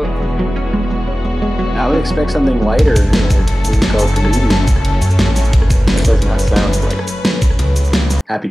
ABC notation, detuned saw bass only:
X:1
M:4/4
L:1/8
Q:1/4=175
K:F#m
V:1 name="Detuned saw bass" clef=bass
E,,,8- | E,,,8 | F,,,4- F,,, F,,,3 | F,,,4- F,,, F,, A,,,2 |
F,,,4- F,,, F,,,3 | z4 C,,4 |]